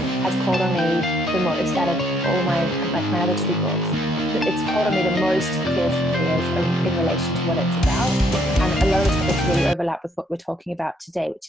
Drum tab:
CC |----------------|----------------|----------------|----------------|
RD |----------------|----------------|----------------|----------------|
SD |----------------|----------------|----------------|----------------|
BD |----------------|----------------|----------------|----------------|

CC |x---------------|
RD |--x-x-x-x-x-x-x-|
SD |----o-------oo--|
BD |o--o--o-o-o-----|